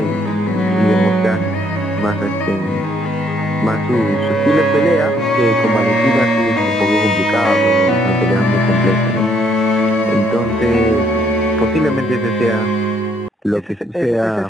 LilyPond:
<<
  \new Staff \with { instrumentName = "Cello" } { \time 6/8 \key gis \phrygian \tempo 4. = 46 b'16 gis'16 b'16 gis'16 b'16 gis'16 cis''16 dis''16 cis''16 dis''16 cis''16 dis''16 | b'16 gis'16 b'16 gis'16 b'16 gis'16 b'16 gis'16 b'16 gis'16 b'16 gis'16 | cis''4. b'8. b'8. | d''4. cis''4. |
cis''4. bis'4. | }
  \new Staff \with { instrumentName = "Cello" } { \time 6/8 \key gis \phrygian b16 dis'16 b16 dis'16 b16 dis'16 cis'16 dis'16 cis'16 dis'16 cis'16 dis'16 | b16 dis'16 b16 dis'16 b16 dis'16 b16 dis'16 b16 dis'16 b16 dis'16 | dis'4. dis'4. | e'4. e'4. |
fis'4. fis'4. | }
  \new Staff \with { instrumentName = "Cello" } { \clef bass \time 6/8 \key gis \phrygian e16 gis16 fis4 e4. | dis4. cis4. | cis'8 ais4 dis'4 cis'8 | b8 gis4 a4 gis8 |
a16 b16 a4 gis4. | }
  \new Staff \with { instrumentName = "Cello" } { \clef bass \time 6/8 \key gis \phrygian gis,4. g,4. | gis,2. | ais,4. gis,4. | b,4. a,4. |
dis,4. gis,4. | }
>>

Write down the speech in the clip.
Y, demostrar más este más su, su estilo de pelea, que con Valentina sí es un poco complicado, pero bueno, es una pelea muy completa, ¿no? Entonces, posiblemente ese sea lo que sea...